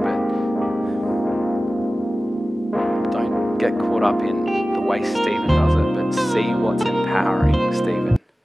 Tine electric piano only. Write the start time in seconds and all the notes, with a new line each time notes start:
0.00 G#3 A#3 C4
0.05 D#4 G4
0.56 G#3 A#3 C4
0.60 D#4 G4
1.03 G#3 A#3 C4
1.08 D#4 F4
1.25 G#3 A#3 C4
1.30 D#4 F4
2.73 G#3 A#3 C4
2.78 D#4 F4
3.31 G#3 A#3 C4
3.36 D#4 G#4
3.76 G#3 A#3 C4
3.80 D#4 F4
3.98 G#3 A#3 C4
4.03 D#4 F4
4.81 G4 D#5
5.02 D#4 C5
5.37 D4
5.45 F3 A#3 C4
5.50 G3 D#4 F4
6.48 G3 A#3 C4
6.53 D#4 G4
7.17 G3 A#3 C4
7.21 D#4 F4